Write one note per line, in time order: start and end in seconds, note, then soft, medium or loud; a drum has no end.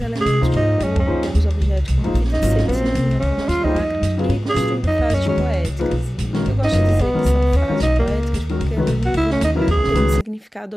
0.00 0.25 A#2 medium
0.15 snare soft
0.15 ride soft
0.21 0.43 G#4 medium
0.25 0.52 C3 medium
0.25 hi-hat pedal medium
0.25 ride medium
0.41 0.78 F3 medium
0.41 0.78 A#3 medium
0.41 0.78 D#4 medium
0.41 0.78 G#4 medium
0.41 0.78 C5 medium
0.41 kick medium
0.41 ride soft
0.53 0.80 G#2 medium
0.53 0.85 D#4 medium
0.53 ride medium
0.80 1.06 F#2 medium
0.80 0.98 C#4 medium
0.80 hi-hat pedal medium
0.80 ride medium
0.96 1.33 C#4 medium
0.96 kick medium
0.96 ride medium
1.06 1.34 F2 medium
1.06 1.21 F3 medium
1.06 1.21 A#3 soft
1.06 1.21 D#4 soft
1.06 1.22 G#4 medium
1.06 1.22 C5 medium
1.23 snare soft
1.23 ride medium
1.34 1.60 D#2 medium
1.34 hi-hat pedal soft
1.50 ride soft
1.61 1.87 C#2 medium
1.61 ride soft
1.77 ride soft
1.88 1.98 C2 medium
1.88 hi-hat pedal soft
1.88 ride medium
1.98 2.06 A#1 soft
2.04 2.13 G#1 medium
2.04 2.14 F3 medium
2.04 2.14 A#3 medium
2.04 2.14 D#4 medium
2.04 2.15 G#4 soft
2.04 2.15 C5 medium
2.04 ride soft
2.14 2.41 A#1 medium
2.14 ride soft
2.24 snare soft
2.33 2.67 D#4 medium
2.33 snare soft
2.42 2.68 G#1 medium
2.42 2.82 C3 soft
2.42 2.81 F#3 soft
2.42 2.82 F4 soft
2.42 2.82 A#4 soft
2.42 2.82 C#5 medium
2.42 hi-hat pedal medium
2.42 ride medium
2.58 snare soft
2.58 ride soft
2.68 2.94 A#1 medium
2.68 3.18 C4 medium
2.68 ride soft
2.84 snare soft
2.95 3.21 C2 medium
2.95 hi-hat pedal soft
2.95 ride medium
3.11 ride soft
3.20 3.37 C#2 medium
3.20 3.50 C#4 medium
3.20 ride medium
3.38 muted upright bass stroke soft
3.38 snare soft
3.48 3.73 D#2 medium
3.48 3.65 F4 medium
3.48 hi-hat pedal medium
3.48 ride medium
3.64 3.75 F3 medium
3.64 3.75 A#3 medium
3.64 4.18 D#4 medium
3.64 3.75 D#4 medium
3.64 3.75 G#4 medium
3.64 3.75 C5 medium
3.64 kick medium
3.74 4.01 F2 medium
3.74 ride medium
4.02 4.28 F#2 medium
4.02 hi-hat pedal soft
4.02 ride medium
4.17 4.28 C#3 medium
4.17 4.29 F#3 medium
4.17 4.29 B3 medium
4.17 4.29 F4 medium
4.17 4.29 G#4 medium
4.17 ride soft
4.29 4.54 G#2 medium
4.29 ride medium
4.45 snare soft
4.50 4.73 G#4 medium
4.54 4.82 A#2 medium
4.54 4.71 C#3 medium
4.54 4.70 F#3 medium
4.54 4.71 B3 soft
4.54 4.71 F4 medium
4.54 4.71 G#4 medium
4.54 hi-hat pedal medium
4.54 ride medium
4.83 5.09 F2 medium
4.83 ride medium
4.87 5.16 D#4 medium
4.99 kick soft
5.10 5.36 F#2 medium
5.10 hi-hat pedal medium
5.10 ride medium
5.14 5.28 C#4 medium
5.25 5.36 D#3 medium
5.25 5.36 G#3 medium
5.25 5.36 C#4 medium
5.25 5.63 C#4 medium
5.25 5.37 F#4 medium
5.25 5.36 G#4 medium
5.25 ride soft
5.37 5.63 D#2 medium
5.37 ride soft
5.53 ride soft
5.64 5.90 C#2 medium
5.64 hi-hat pedal medium
5.64 ride medium
5.79 5.90 F3 medium
5.79 5.90 A#3 medium
5.79 5.90 D#4 medium
5.79 5.90 G#4 medium
5.79 5.91 B4 medium
5.79 ride soft
5.91 6.17 B1 medium
5.91 ride medium
6.18 6.44 A#1 medium
6.18 hi-hat pedal soft
6.18 ride medium
6.33 6.44 D#3 medium
6.33 6.44 G#3 medium
6.33 6.44 C#4 medium
6.33 6.44 F#4 medium
6.33 6.45 A#4 medium
6.33 snare soft
6.33 ride soft
6.46 6.72 G#1 medium
6.46 ride soft
6.62 7.03 D#4 medium
6.62 snare soft
6.71 6.98 F#1 medium
6.71 6.86 F#3 medium
6.71 6.86 B3 soft
6.71 6.86 F4 soft
6.71 6.86 A#4 soft
6.71 6.86 C#5 medium
6.71 hi-hat pedal medium
6.71 ride medium
6.88 ride soft
6.99 7.14 A#1 medium
6.99 7.58 B3 medium
6.99 ride medium
7.14 7.24 D#3 medium
7.14 7.24 G#3 soft
7.14 7.25 C#4 medium
7.14 7.25 F#4 soft
7.14 7.25 A#4 medium
7.14 muted upright bass stroke soft
7.24 7.51 C#2 medium
7.24 hi-hat pedal soft
7.24 ride medium
7.42 ride soft
7.52 7.67 D#2 medium
7.52 7.81 C#4 medium
7.52 ride medium
7.69 7.79 D#3 medium
7.69 7.79 G#3 medium
7.69 7.79 C#4 medium
7.69 7.80 F#4 medium
7.69 7.80 A#4 medium
7.69 muted upright bass stroke soft
7.80 8.06 B1 medium
7.80 7.96 D#4 medium
7.80 hi-hat pedal medium
7.80 ride medium
7.96 8.47 A#3 medium
7.96 ride soft
8.07 8.32 C#2 medium
8.07 ride medium
8.23 ride soft
8.33 8.59 D#2 medium
8.33 hi-hat pedal medium
8.33 ride medium
8.49 8.59 D#3 medium
8.49 8.60 G#3 soft
8.49 8.60 C#4 soft
8.49 8.60 F#4 soft
8.49 8.60 A#4 medium
8.49 ride soft
8.60 8.86 C#2 medium
8.60 ride medium
8.77 8.86 D#3 medium
8.77 8.86 G#3 medium
8.77 8.87 C#4 medium
8.77 8.87 F#4 medium
8.77 8.87 B4 medium
8.87 9.13 B1 medium
8.87 hi-hat pedal medium
8.87 ride medium
9.02 9.15 F#4 medium
9.02 ride soft
9.14 9.40 C#2 medium
9.14 9.30 E4 medium
9.14 ride medium
9.30 9.41 C#4 medium
9.30 snare soft
9.41 9.67 D#2 medium
9.41 9.51 D#4 medium
9.41 hi-hat pedal medium
9.41 ride medium
9.55 9.66 C#3 medium
9.55 9.66 F#3 medium
9.55 9.66 B3 medium
9.55 9.66 E4 medium
9.55 9.67 A#4 medium
9.61 9.69 E4 medium
9.67 9.76 E2 medium
9.67 ride medium
9.71 10.21 G#4 loud
9.76 9.85 C#2 medium
9.84 9.93 B1 medium
9.84 snare soft
9.93 10.20 C#2 medium
9.93 10.21 D#3 medium
9.93 10.21 G#3 medium
9.93 10.21 C#4 medium
9.93 10.21 F#4 medium
9.93 10.21 B4 medium
9.93 hi-hat pedal medium
9.93 ride medium
10.11 snare soft